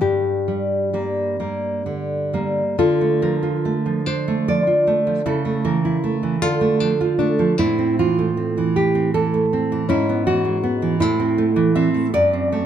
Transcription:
0.01 2.74 G2 soft
0.01 2.30 G4 soft
0.48 0.92 G3 soft
0.93 1.36 G3 soft
0.93 1.36 A#3 soft
1.40 1.82 G3 soft
1.40 1.82 A#3 soft
1.86 2.61 D3 soft
2.34 2.75 G3 soft
2.34 2.75 A#3 soft
2.79 5.23 D3 soft
2.79 4.06 F4 soft
2.79 3.20 A4 medium
3.01 3.35 A3 soft
3.22 3.56 F3 soft
3.22 4.04 A#4 soft
3.43 3.77 F4 soft
3.65 3.99 A3 soft
3.86 4.47 F3 soft
4.06 5.25 D4 soft
4.06 4.47 C5 soft
4.28 4.60 A3 soft
4.48 4.80 F3 soft
4.48 5.24 D5 medium
4.67 4.99 F4 soft
4.87 5.19 A3 soft
5.07 5.25 F3 soft
5.26 6.39 C#3 soft
5.26 6.42 E4 soft
5.26 5.64 A4 medium
5.45 5.77 A3 soft
5.65 5.96 E3 soft
5.65 6.39 A#4 soft
5.85 6.16 E4 soft
6.04 6.35 A3 soft
6.23 6.42 E3 soft
6.42 7.55 D3 soft
6.42 6.80 F4 soft
6.42 7.55 A4 medium
6.61 6.92 A3 soft
6.80 7.12 F3 soft
6.80 7.18 D4 soft
7.01 7.32 F4 soft
7.19 7.51 A3 soft
7.19 7.58 D4 soft
7.39 7.59 F3 soft
7.58 9.86 A2 soft
7.58 9.88 C4 soft
7.58 7.96 E4 medium
7.79 8.10 C4 soft
7.99 8.30 E3 soft
7.99 8.73 F4 medium
8.19 8.49 A3 soft
8.37 8.68 C4 soft
8.58 9.13 E3 soft
8.76 9.13 G4 soft
8.95 9.25 C4 soft
9.14 9.45 E3 soft
9.14 9.87 A4 medium
9.34 9.64 A3 soft
9.53 9.83 C4 soft
9.72 9.90 E3 soft
9.89 10.98 G#2 soft
9.89 11.02 C#4 soft
9.89 10.25 E4 medium
10.09 10.39 B3 soft
10.27 10.57 E3 soft
10.27 10.99 F#4 medium
10.45 10.75 G#3 soft
10.63 10.94 B3 soft
10.82 11.01 E3 soft
11.00 12.10 A2 soft
11.00 12.65 C4 medium
11.00 11.73 E4 medium
11.20 11.50 C4 soft
11.38 11.68 A3 soft
11.56 11.87 E3 soft
11.75 12.07 C4 soft
11.75 12.13 E5 medium
11.94 12.14 A3 soft
12.14 12.65 F#2 medium
12.14 12.65 D5 medium
12.33 12.64 C4 soft
12.52 12.65 A3 soft

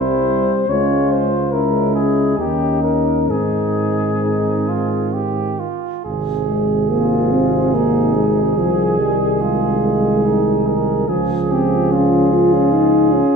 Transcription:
0.00 0.52 C2 medium
0.00 0.68 G3 soft
0.00 0.67 C4 soft
0.00 0.53 E4 soft
0.00 0.71 C5 medium
0.69 2.34 C#2 soft
0.69 1.36 G#3 soft
0.69 1.36 C#4 soft
0.69 1.55 F4 soft
0.69 1.13 C#5 soft
1.12 1.53 C5 soft
1.52 2.40 G#3 soft
1.52 2.37 C#4 soft
1.52 2.40 E4 soft
1.52 1.94 A#4 soft
1.95 2.37 G#4 soft
2.38 3.31 D#2 soft
2.38 3.29 D#3 soft
2.38 3.31 C#4 soft
2.38 3.28 D#4 soft
2.38 2.82 G4 soft
2.82 3.32 A#4 soft
3.29 5.72 G#2 soft
3.29 5.68 D#3 soft
3.29 5.72 C4 soft
3.29 4.11 D#4 soft
3.29 5.14 G#4 soft
4.23 4.70 D#4 soft
4.69 5.15 F4 soft
5.14 5.61 G4 soft
5.60 6.04 F4 soft
6.05 8.53 G#1 soft
6.05 8.53 C3 soft
6.05 11.04 G#4 soft
6.48 6.91 G#3 soft
6.90 7.33 A#3 medium
6.90 7.76 F4 soft
7.32 7.76 C4 medium
7.74 8.16 A#3 medium
7.74 8.58 D#4 soft
8.16 8.60 G#3 soft
8.57 11.05 C2 soft
8.57 11.10 D#3 soft
8.57 9.01 F3 medium
8.57 9.43 G#4 soft
9.00 9.41 G3 soft
9.41 11.06 G#3 soft
9.41 10.27 F4 soft
10.25 10.69 D#4 soft
10.67 11.10 A#4 soft
11.08 13.22 C#2 soft
11.08 13.25 F3 soft
11.08 11.53 G#4 soft
11.08 13.36 G#4 soft
11.50 11.93 C4 medium
11.50 11.94 G4 soft
11.91 12.34 C#4 soft
11.91 13.36 F4 soft
12.33 12.55 F4 medium
12.53 12.74 C#4 medium
12.73 13.14 D#4 medium
13.12 13.36 C#4 medium

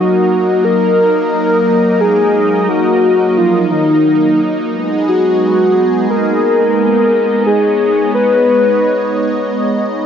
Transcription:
0.00 4.70 F#3 medium
0.00 4.70 A#3 medium
0.00 10.06 D#4 medium
0.00 0.66 F#4 loud
0.00 4.70 A#4 medium
0.00 4.70 D#5 loud
0.65 2.02 A#4 loud
2.01 2.71 G#4 loud
2.69 3.37 F#4 loud
3.37 3.73 F4 loud
3.71 4.40 D#4 medium
4.74 10.06 G#3 medium
4.74 10.06 B3 medium
4.74 7.44 G#4 medium
4.74 10.06 D#5 medium
5.08 6.06 F#4 loud
6.10 7.43 A#4 loud
7.47 8.11 G#4 loud
7.47 10.06 C#5 medium
8.15 9.47 B4 loud

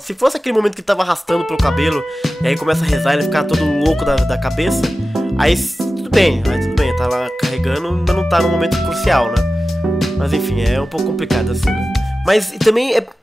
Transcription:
1.29 1.62 A4 medium
1.59 1.87 E2 medium
1.59 2.92 B4 medium
1.59 kick loud
1.59 closed hi-hat medium
1.92 closed hi-hat medium
2.24 snare loud
2.24 closed hi-hat medium
2.41 2.54 E3 medium
2.56 closed hi-hat medium
2.73 3.42 E3 medium
2.88 kick medium
2.88 closed hi-hat medium
2.93 3.56 D5 medium
3.21 4.17 G3 medium
3.21 4.17 B3 medium
3.21 4.17 D4 medium
3.21 4.17 F#4 medium
3.21 closed hi-hat medium
3.53 3.67 E2 medium
3.53 snare loud
3.53 closed hi-hat medium
3.57 3.89 D5 medium
3.85 4.00 B1 medium
3.85 kick medium
3.85 closed hi-hat medium
3.90 5.78 E5 medium
4.18 4.87 A1 loud
4.18 kick loud
4.18 closed hi-hat medium
4.51 closed hi-hat medium
4.67 5.03 G3 medium
4.67 5.03 B3 medium
4.67 5.03 C4 medium
4.67 5.03 E4 loud
4.83 snare loud
4.83 closed hi-hat medium
4.99 5.13 A2 medium
5.15 5.63 G3 medium
5.15 5.63 B3 medium
5.15 5.63 C4 medium
5.15 5.63 E4 loud
5.15 closed hi-hat soft
5.32 5.59 C2 medium
5.48 kick medium
5.48 closed hi-hat medium
5.79 6.04 G3 medium
5.79 6.04 B3 medium
5.79 6.04 C4 medium
5.79 6.04 E4 medium
5.79 closed hi-hat medium
6.11 6.67 F#1 medium
6.11 6.37 G3 loud
6.11 6.37 B3 medium
6.11 6.37 C4 medium
6.11 6.37 E4 loud
6.11 snare loud
6.11 closed hi-hat medium
6.44 6.77 G3 medium
6.44 6.77 B3 medium
6.44 6.77 C4 medium
6.44 6.77 E4 medium
6.44 6.78 A4 medium
6.44 kick medium
6.44 closed hi-hat medium
6.77 7.05 E1 medium
6.77 8.03 B4 medium
6.77 kick loud
6.77 closed hi-hat medium
7.11 closed hi-hat medium
7.43 snare loud
7.43 closed hi-hat medium
7.58 7.72 E2 medium
7.76 closed hi-hat soft
7.90 8.60 E2 medium
8.07 8.40 D5 medium
8.07 kick medium
8.07 closed hi-hat medium
8.38 9.34 G3 medium
8.38 9.35 B3 medium
8.38 9.35 D4 medium
8.38 9.35 F#4 medium
8.38 8.73 E5 medium
8.38 closed hi-hat medium
8.71 8.86 E1 medium
8.71 9.06 E5 medium
8.71 snare loud
8.71 closed hi-hat medium
9.04 9.18 B1 loud
9.04 11.72 D5 medium
9.04 kick medium
9.04 closed hi-hat medium
9.36 10.06 E2 medium
9.36 kick medium
9.36 closed hi-hat medium
9.69 closed hi-hat medium
9.84 10.21 G3 medium
9.84 10.21 B3 medium
9.84 10.21 D4 medium
9.84 10.21 F#4 medium
10.01 snare loud
10.01 closed hi-hat medium
10.17 10.31 E2 medium
10.33 10.81 G3 medium
10.33 10.81 B3 medium
10.33 10.81 D4 medium
10.33 10.81 F#4 loud
10.33 closed hi-hat soft
10.49 10.77 G1 medium
10.66 kick medium
10.66 closed hi-hat medium
10.98 11.22 G3 medium
10.98 11.22 B3 medium
10.98 11.23 D4 medium
10.98 11.23 F#4 loud
10.98 closed hi-hat medium
11.30 11.86 E1 medium
11.30 11.55 G3 medium
11.30 11.55 B3 medium
11.30 11.55 D4 medium
11.30 11.55 F#4 loud
11.30 snare loud
11.30 closed hi-hat medium
11.62 11.96 F#3 medium
11.62 11.97 G3 medium
11.62 11.96 B3 medium
11.62 11.97 D4 medium
11.62 kick medium
11.62 closed hi-hat medium
11.67 12.69 G5 medium
11.95 12.23 C2 medium
11.95 kick loud
11.95 closed hi-hat medium
12.27 closed hi-hat soft
12.61 snare loud
12.61 closed hi-hat medium

